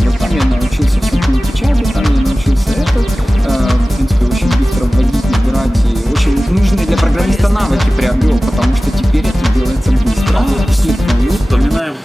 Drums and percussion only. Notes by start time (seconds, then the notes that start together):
0.10 closed hi-hat, shaker
0.20 open hi-hat, shaker
0.30 shaker
0.40 kick, clap, closed hi-hat, shaker
0.51 closed hi-hat
0.61 open hi-hat, shaker
0.71 closed hi-hat, shaker
0.82 kick, closed hi-hat, shaker
0.92 closed hi-hat, shaker
1.02 open hi-hat, shaker
1.12 closed hi-hat, shaker
1.23 kick, clap, closed hi-hat, shaker
1.33 closed hi-hat, shaker
1.43 open hi-hat, shaker
1.54 closed hi-hat, shaker
1.64 kick, closed hi-hat, shaker
1.74 closed hi-hat, shaker
1.84 open hi-hat, shaker
1.95 closed hi-hat, shaker
2.05 kick, clap, closed hi-hat, shaker
2.15 closed hi-hat
2.26 open hi-hat, shaker
2.36 closed hi-hat, shaker
2.46 kick, closed hi-hat, shaker
2.56 closed hi-hat, shaker
2.67 open hi-hat, shaker
2.77 shaker
2.87 kick, clap, closed hi-hat, shaker
2.98 closed hi-hat, shaker
3.08 open hi-hat, shaker
3.18 closed hi-hat, shaker
3.28 kick, closed hi-hat, shaker
3.38 closed hi-hat, shaker
3.49 open hi-hat, shaker
3.59 closed hi-hat, shaker
3.69 kick, clap, closed hi-hat, shaker
3.80 closed hi-hat
3.90 open hi-hat, shaker
4.00 closed hi-hat, shaker
4.10 kick, closed hi-hat, shaker
4.20 closed hi-hat, shaker
4.31 open hi-hat, shaker
4.41 closed hi-hat, shaker
4.51 kick, clap, closed hi-hat, shaker
4.62 closed hi-hat, shaker
4.71 open hi-hat, shaker
4.82 closed hi-hat, shaker
4.93 kick, closed hi-hat, shaker
5.03 closed hi-hat, shaker
5.13 open hi-hat, shaker
5.23 closed hi-hat, shaker
5.33 kick, clap, closed hi-hat, shaker
5.44 closed hi-hat, shaker
5.54 open hi-hat, shaker
5.64 closed hi-hat, shaker
5.74 kick, closed hi-hat, shaker
5.85 closed hi-hat, shaker
5.95 open hi-hat, shaker
6.05 closed hi-hat, shaker
6.16 kick, clap, closed hi-hat, shaker
6.26 closed hi-hat, shaker
6.36 open hi-hat, shaker
6.46 closed hi-hat, shaker
6.57 kick, closed hi-hat, shaker
6.67 closed hi-hat, shaker
6.78 open hi-hat, shaker
6.88 closed hi-hat, shaker
6.98 kick, clap, closed hi-hat, shaker
7.08 closed hi-hat
7.19 open hi-hat, shaker
7.29 closed hi-hat, shaker
7.39 kick, closed hi-hat, shaker
7.50 closed hi-hat, shaker
7.60 open hi-hat, shaker
7.70 closed hi-hat, shaker
7.80 kick, clap, closed hi-hat, shaker
7.90 closed hi-hat, shaker
8.01 open hi-hat, shaker
8.11 closed hi-hat, shaker
8.21 kick, closed hi-hat, shaker
8.31 closed hi-hat, shaker
8.42 open hi-hat, shaker
8.52 closed hi-hat, shaker
8.62 kick, clap, closed hi-hat, shaker
8.73 closed hi-hat
8.82 open hi-hat, shaker
8.93 closed hi-hat, shaker
9.03 kick, closed hi-hat, shaker
9.14 closed hi-hat, shaker
9.24 open hi-hat, shaker
9.34 closed hi-hat, shaker
9.45 kick, clap, closed hi-hat, shaker
9.55 closed hi-hat, shaker
9.65 open hi-hat, shaker
9.75 closed hi-hat, shaker
9.86 kick, closed hi-hat, shaker
9.96 closed hi-hat, shaker
10.06 open hi-hat, shaker
10.17 closed hi-hat, shaker
10.27 kick, clap, closed hi-hat, shaker
10.37 closed hi-hat
10.47 open hi-hat, shaker
10.58 closed hi-hat, shaker
10.68 kick, closed hi-hat, shaker
10.78 closed hi-hat, shaker
10.88 open hi-hat, shaker
10.99 closed hi-hat, shaker
11.09 kick, clap, closed hi-hat, shaker
11.19 closed hi-hat, shaker
11.30 open hi-hat, shaker
11.40 closed hi-hat, shaker
11.50 kick, closed hi-hat, shaker
11.61 closed hi-hat, shaker
11.71 open hi-hat, shaker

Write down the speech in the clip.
Вот там я научился вслепую печатать, там я научился это, э, в принципе, очень быстро вводить, набирать, и очень нужные для Очень программиста навыки да. приобрел, потому что теперь это делается быстро, А вот вслепую. Вспоминаем